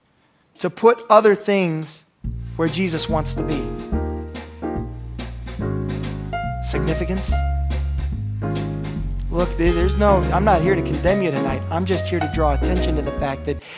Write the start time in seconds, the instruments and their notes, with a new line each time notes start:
0.55 closed hi-hat
0.97 closed hi-hat
1.40 closed hi-hat
1.82 closed hi-hat
2.24 upright bass A#1, brush sweep
2.66 snare, hi-hat pedal
2.94 upright piano A#4, snare
3.08 upright bass F1, brush sweep
3.36 upright piano F3 A#3 D#4 G#4
3.50 upright piano G#4, snare, hi-hat pedal
3.78 muted upright bass stroke, snare
3.92 upright bass D#2, upright piano F3 A#3 D#4 G4 A#4, brush sweep
4.34 snare, hi-hat pedal
4.62 upright piano F3 A#3 D#4 G4
4.76 upright bass A#1, brush sweep
5.18 snare, hi-hat pedal
5.46 snare
5.59 upright bass G#1, upright piano D#3 G#3 C#4 F#4, brush sweep
5.88 snare
6.02 snare, hi-hat pedal
6.33 upright piano F5
6.43 upright bass B1, brush sweep
6.73 upright piano D#3 G#3 C#4 F#4
6.86 upright piano D#5, snare, hi-hat pedal
7.15 snare
7.28 upright bass C#2, upright piano F5, brush sweep
7.70 snare, hi-hat pedal
7.98 kick, snare
8.12 upright bass G#1, brush sweep
8.42 upright piano D#3 G#3 C#4 F4
8.55 snare, hi-hat pedal
8.83 snare
8.96 upright bass F#1, brush sweep
9.39 upright piano A#4, snare, hi-hat pedal
9.66 upright piano G#4, kick, ride
9.80 upright bass C#2, brush sweep
10.08 upright piano D#3 G#3 C#4 F4
10.22 upright piano A#4, snare, hi-hat pedal
10.50 upright piano C#5, snare
10.64 upright bass C#2, upright piano C#3 F#3 B3 E4, brush sweep
10.93 snare
11.05 upright bass C#3, snare, hi-hat pedal
11.10 upright piano D#5
11.35 upright piano E3 G#3 A#3 C#4 C#5, snare
11.48 upright bass F#2, brush sweep
11.91 upright piano D#5, snare, hi-hat pedal
12.20 upright piano F#5, snare
12.33 upright bass B1, brush sweep
12.61 upright piano C#3 F#3 B3 D#4, snare
12.75 snare, hi-hat pedal
12.79 upright piano D#5
13.03 upright piano C#5, muted upright bass stroke
13.17 upright bass D#2, brush sweep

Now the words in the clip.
to put other things where Jesus wants to be? Significance? Look, there's no, I'm not here to condemn you tonight. I'm just here to draw attention to the fact that,